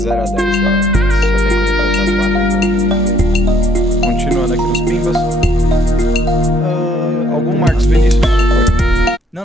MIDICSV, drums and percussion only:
0, 0, Header, 1, 2, 480
1, 0, Start_track
1, 0, Key_signature, -2, "minor"
1, 0, Tempo, 560748
1, 807, Time_signature, 4, 2, 24, 8
1, 7852, End_track
2, 0, Start_track
2, 0, Title_t, "Drums"
2, 225, Note_on_c, 9, 69, 54
2, 311, Note_off_c, 9, 69, 0
2, 329, Note_on_c, 9, 69, 49
2, 415, Note_off_c, 9, 69, 0
2, 461, Note_on_c, 9, 75, 67
2, 464, Note_on_c, 9, 69, 30
2, 547, Note_off_c, 9, 75, 0
2, 550, Note_off_c, 9, 69, 0
2, 706, Note_on_c, 9, 69, 52
2, 791, Note_off_c, 9, 69, 0
2, 808, Note_on_c, 9, 69, 48
2, 894, Note_off_c, 9, 69, 0
2, 946, Note_on_c, 9, 69, 28
2, 1031, Note_off_c, 9, 69, 0
2, 1047, Note_on_c, 9, 75, 65
2, 1133, Note_off_c, 9, 75, 0
2, 1183, Note_on_c, 9, 69, 61
2, 1269, Note_off_c, 9, 69, 0
2, 1285, Note_on_c, 9, 69, 46
2, 1371, Note_off_c, 9, 69, 0
2, 1427, Note_on_c, 9, 69, 31
2, 1513, Note_off_c, 9, 69, 0
2, 1661, Note_on_c, 9, 75, 67
2, 1664, Note_on_c, 9, 69, 62
2, 1746, Note_off_c, 9, 75, 0
2, 1749, Note_off_c, 9, 69, 0
2, 1769, Note_on_c, 9, 69, 51
2, 1855, Note_off_c, 9, 69, 0
2, 1903, Note_on_c, 9, 69, 27
2, 1989, Note_off_c, 9, 69, 0
2, 2146, Note_on_c, 9, 69, 58
2, 2231, Note_off_c, 9, 69, 0
2, 2244, Note_on_c, 9, 75, 68
2, 2247, Note_on_c, 9, 69, 55
2, 2330, Note_off_c, 9, 75, 0
2, 2333, Note_off_c, 9, 69, 0
2, 2387, Note_on_c, 9, 69, 30
2, 2473, Note_off_c, 9, 69, 0
2, 2625, Note_on_c, 9, 69, 59
2, 2711, Note_off_c, 9, 69, 0
2, 2730, Note_on_c, 9, 69, 52
2, 2815, Note_off_c, 9, 69, 0
2, 2869, Note_on_c, 9, 75, 67
2, 2872, Note_on_c, 9, 69, 31
2, 2955, Note_off_c, 9, 75, 0
2, 2957, Note_off_c, 9, 69, 0
2, 3110, Note_on_c, 9, 69, 67
2, 3195, Note_off_c, 9, 69, 0
2, 3214, Note_on_c, 9, 69, 50
2, 3300, Note_off_c, 9, 69, 0
2, 3349, Note_on_c, 9, 69, 30
2, 3435, Note_off_c, 9, 69, 0
2, 3452, Note_on_c, 9, 75, 59
2, 3537, Note_off_c, 9, 75, 0
2, 3592, Note_on_c, 9, 69, 68
2, 3678, Note_off_c, 9, 69, 0
2, 3694, Note_on_c, 9, 69, 50
2, 3780, Note_off_c, 9, 69, 0
2, 3829, Note_on_c, 9, 69, 30
2, 3915, Note_off_c, 9, 69, 0
2, 4065, Note_on_c, 9, 75, 67
2, 4067, Note_on_c, 9, 69, 67
2, 4150, Note_off_c, 9, 75, 0
2, 4153, Note_off_c, 9, 69, 0
2, 4171, Note_on_c, 9, 69, 54
2, 4256, Note_off_c, 9, 69, 0
2, 4309, Note_on_c, 9, 69, 32
2, 4394, Note_off_c, 9, 69, 0
2, 4548, Note_on_c, 9, 69, 58
2, 4634, Note_off_c, 9, 69, 0
2, 4649, Note_on_c, 9, 75, 70
2, 4651, Note_on_c, 9, 69, 50
2, 4734, Note_off_c, 9, 75, 0
2, 4737, Note_off_c, 9, 69, 0
2, 4791, Note_on_c, 9, 69, 30
2, 4877, Note_off_c, 9, 69, 0
2, 5028, Note_on_c, 9, 69, 62
2, 5113, Note_off_c, 9, 69, 0
2, 5133, Note_on_c, 9, 69, 45
2, 5219, Note_off_c, 9, 69, 0
2, 5270, Note_on_c, 9, 75, 72
2, 5273, Note_on_c, 9, 69, 30
2, 5356, Note_off_c, 9, 75, 0
2, 5358, Note_off_c, 9, 69, 0
2, 5510, Note_on_c, 9, 69, 62
2, 5596, Note_off_c, 9, 69, 0
2, 6564, Note_on_c, 9, 36, 104
2, 6567, Note_on_c, 9, 42, 57
2, 6567, Note_on_c, 9, 75, 75
2, 6570, Note_on_c, 9, 69, 53
2, 6650, Note_off_c, 9, 36, 0
2, 6653, Note_off_c, 9, 42, 0
2, 6653, Note_off_c, 9, 75, 0
2, 6656, Note_off_c, 9, 69, 0
2, 6705, Note_on_c, 9, 42, 31
2, 6708, Note_on_c, 9, 69, 33
2, 6791, Note_off_c, 9, 42, 0
2, 6794, Note_off_c, 9, 69, 0
2, 6944, Note_on_c, 9, 42, 49
2, 6947, Note_on_c, 9, 69, 69
2, 7029, Note_off_c, 9, 42, 0
2, 7032, Note_off_c, 9, 69, 0
2, 7045, Note_on_c, 9, 36, 107
2, 7047, Note_on_c, 9, 38, 107
2, 7047, Note_on_c, 9, 42, 55
2, 7050, Note_on_c, 9, 69, 55
2, 7130, Note_off_c, 9, 36, 0
2, 7133, Note_off_c, 9, 38, 0
2, 7133, Note_off_c, 9, 42, 0
2, 7136, Note_off_c, 9, 69, 0
2, 7183, Note_on_c, 9, 75, 74
2, 7186, Note_on_c, 9, 69, 33
2, 7269, Note_off_c, 9, 75, 0
2, 7271, Note_off_c, 9, 69, 0
2, 7420, Note_on_c, 9, 42, 47
2, 7423, Note_on_c, 9, 69, 69
2, 7505, Note_off_c, 9, 42, 0
2, 7508, Note_off_c, 9, 69, 0
2, 7524, Note_on_c, 9, 42, 55
2, 7525, Note_on_c, 9, 36, 107
2, 7527, Note_on_c, 9, 69, 55
2, 7610, Note_off_c, 9, 36, 0
2, 7610, Note_off_c, 9, 42, 0
2, 7613, Note_off_c, 9, 69, 0
2, 7665, Note_on_c, 9, 69, 33
2, 7751, Note_off_c, 9, 69, 0
2, 7766, Note_on_c, 9, 75, 82
2, 7851, Note_off_c, 9, 75, 0
2, 7852, End_track
0, 0, End_of_file